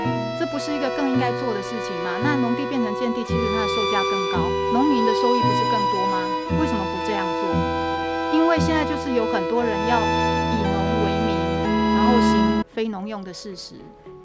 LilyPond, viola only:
\new Staff \with { instrumentName = "Viola" } { \time 3/4 \key e \dorian \tempo 4 = 57 r8 fis'4 fis'4 fis'8 | g'8 g'4 g'8 dis'8 dis'8 | e'8 e'4 e'4 e'8 | \key e \minor e'4 e'4 e'4 | }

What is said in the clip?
这不是一个更应该做的事情吗？那农地变成建地，其实它的售价更高，农民的收益不是更多吗？为什么不这样做？因为现在就是有很多人要以农为名，然后行非农用的事实。